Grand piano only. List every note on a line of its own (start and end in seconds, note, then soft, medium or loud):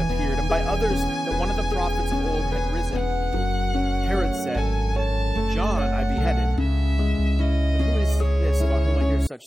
0.00 2.89 E3 soft
0.09 1.67 B3 soft
0.49 1.70 G#4 soft
0.90 2.11 C#4 soft
1.30 2.51 B4 soft
1.72 3.29 G#4 soft
2.12 3.30 C#4 soft
2.52 3.31 B4 soft
2.93 3.32 B3 soft
3.34 6.54 F#3 soft
3.75 5.32 C#4 soft
4.16 4.95 C#5 soft
4.56 5.36 A4 soft
4.96 5.75 C#5 soft
5.37 6.16 A4 soft
5.77 6.55 C#5 soft
6.18 6.57 A4 soft
6.58 9.27 C#3 medium
6.99 8.57 G#3 soft
7.39 8.59 E4 soft
7.80 8.99 C#4 soft
8.20 9.27 G#4 soft
8.60 9.27 E4 soft
9.01 9.27 C#4 soft